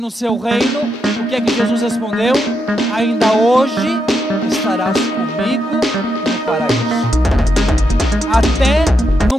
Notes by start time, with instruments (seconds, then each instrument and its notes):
0.17 synth texture D#4 D#5
0.29 tine electric piano A#3
0.51 tine electric piano G#3
0.61 tine electric piano A#3, snare
0.82 tine electric piano A#3
1.04 tine electric piano G#3, snare
1.16 tine electric piano A#3
1.38 tine electric piano A#3
1.48 snare
1.60 tine electric piano G#3
1.69 tine electric piano A#3
1.91 tine electric piano A#3
2.13 tine electric piano G#3
2.25 tine electric piano A#3
2.34 snare
2.47 tine electric piano A#3
2.68 tine electric piano G#3
2.78 tine electric piano A#3, snare
3.00 tine electric piano A#3
3.21 tine electric piano G#3, snare
3.34 tine electric piano A#3
3.55 tine electric piano A#3
3.77 tine electric piano G3
3.87 tine electric piano A#3
4.08 tine electric piano A#3, snare
4.30 tine electric piano G3
4.42 tine electric piano A#3
4.52 snare
4.64 tine electric piano A#3
4.86 tine electric piano G3
4.95 tine electric piano A#3, snare
5.17 tine electric piano A#3
5.39 tine electric piano G3
5.51 tine electric piano A#3
5.73 tine electric piano A#3
5.82 snare
5.95 tine electric piano G3
6.04 tine electric piano A#3
6.26 tine electric piano A#3, snare
6.48 tine electric piano A#4
6.60 tine electric piano A#3
6.69 tine electric piano A#2, snare
6.82 tine electric piano A#3
6.91 tine electric piano A#3
7.03 tine electric piano A#2
7.13 acid bass B1, tine electric piano D#4, closed hi-hat
7.25 kick, closed hi-hat
7.31 acid bass F#1, tine electric piano A#3, kick
7.39 kick
7.47 acid bass F#1, closed hi-hat
7.56 tine electric piano G#3, snare, closed hi-hat
7.68 tine electric piano D#4, kick, closed hi-hat
7.78 closed hi-hat
7.90 acid bass F#1, tine electric piano A#3, closed hi-hat
8.00 kick, snare, closed hi-hat
8.12 tine electric piano G#3, closed hi-hat
8.21 tine electric piano D#4, closed hi-hat
8.34 acid bass B1, closed hi-hat
8.43 tine electric piano A#3, kick, snare, closed hi-hat
8.55 closed hi-hat
8.65 tine electric piano G#3, closed hi-hat
8.77 tine electric piano D#4
8.87 acid bass B1, kick, closed hi-hat
8.99 tine electric piano A#3, closed hi-hat
9.08 acid bass F#1
9.21 acid bass F#1, tine electric piano G#3, kick, closed hi-hat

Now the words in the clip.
no seu reino, o que é que Jesus respondeu? Ainda hoje estarás comigo no paraíso até no